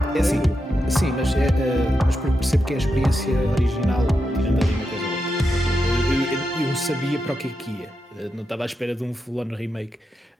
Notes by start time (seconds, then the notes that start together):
Already playing: D4 D5 F5 A5
0.05 closed hi-hat
0.18 C2, closed hi-hat
0.31 C2, closed hi-hat
0.44 C2 C4 C5 E5 G5, kick, closed hi-hat
0.57 closed hi-hat
0.70 G1, closed hi-hat
0.83 C2, closed hi-hat
0.96 C2, kick, clap, closed hi-hat
1.10 closed hi-hat
1.22 C2, closed hi-hat
1.36 C2, closed hi-hat
1.48 C2, kick, closed hi-hat
1.62 closed hi-hat
1.75 C2, closed hi-hat
1.88 C2, closed hi-hat
2.01 C2, kick, clap
2.14 closed hi-hat
2.27 C2, closed hi-hat
2.40 C2, closed hi-hat
2.53 G1 G3 G4 D5 A#5, kick, closed hi-hat
2.66 clap, closed hi-hat
2.79 G1, closed hi-hat
2.92 G1, closed hi-hat
3.05 G1, kick, clap
3.18 closed hi-hat
3.31 G1, closed hi-hat
3.44 G1, closed hi-hat
3.57 C2 C4 E5, kick, closed hi-hat
3.70 closed hi-hat
3.83 C2, kick
3.96 C2, closed hi-hat
4.09 G1, kick, clap
4.35 C2
4.49 C2
4.61 F1 F4 F5 A5 C6, kick, snare
5.40 F1, kick, crash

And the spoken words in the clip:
É assim, sim, mas, é, uh, mas porque percebo que é a experiência original, original. tirando ali uma coisa ou outra. Portanto, eu, eu, sabia para o que é que ia, uh, não estava à espera de um full-on remake.